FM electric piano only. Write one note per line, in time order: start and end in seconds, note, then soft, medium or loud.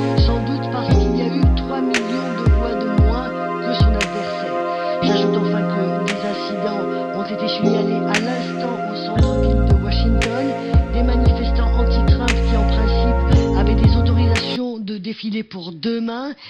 0.00 0.91 A#2 medium
0.00 0.91 A#3 soft
0.00 0.92 C#4 soft
0.00 0.92 G#4 soft
0.00 0.92 C#5 medium
0.88 4.99 F3 medium
0.88 5.00 C4 medium
0.88 5.01 D#4 medium
0.93 5.02 G4 medium
0.93 5.03 G#4 medium
5.02 7.58 F3 medium
5.02 7.59 C4 medium
5.02 7.60 D#4 medium
5.07 7.61 G4 medium
5.07 7.61 G#4 medium
7.62 9.18 F3 medium
7.62 9.18 C4 soft
7.62 9.19 D#4 soft
7.62 9.19 G4 soft
7.62 9.19 G#4 medium
9.16 13.27 A#2 medium
9.16 13.28 A#3 medium
9.16 13.29 C#4 medium
9.21 13.29 G#4 medium
9.21 13.30 C5 medium
13.29 14.56 A#2 medium
13.29 14.56 A#3 medium
13.29 14.56 C#4 medium
13.35 14.56 G#4 medium
13.35 14.56 A#4 medium